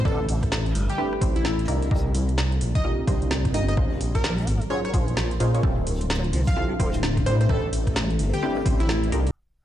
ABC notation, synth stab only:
X:1
M:4/4
L:1/16
Q:"Swing 16ths" 1/4=129
K:Aphr
V:1 name="Synth stab"
[CDEG=B] z6 z [CDEGB] z [CDEGc] z3 [D_EFG_B]2 | [D_EFGB] z6 z [DEFGB] z [DEFGc] z3 [DEFGB]2 | [_D_EF_Ac] z6 z [DEFAc] z [DEFAc] z3 [DEFAc] [DEFA_d] | [CEFGA] z6 z [CEFGA] z [CEFGc] z3 [CDEG=B]2 |
[CDEG=B] z6 z [CDEGB] z [CDEGc] z3 [D_EFG_B]2 |]